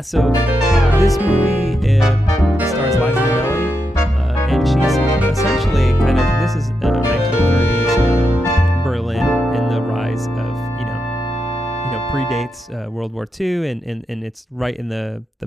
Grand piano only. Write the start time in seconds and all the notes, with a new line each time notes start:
0.16 F3 A#3 C4 D4 A4
1.27 E3 G#3 B3 D4 F#4
2.38 D#3 G3 A#3 D4 F4
4.49 D#3 A#3 C4 D4 G4
4.88 D#3 A#3 C4 D4 G4
6.00 F3 A3 C4 D#4 G4
6.83 F3 A#3 C4 D4 A4
7.39 F3 A#3 C4 D4 F4
7.97 F3 A#3 C4 D4 F4
9.14 A#2 A#3
9.20 C4 D4
9.26 A4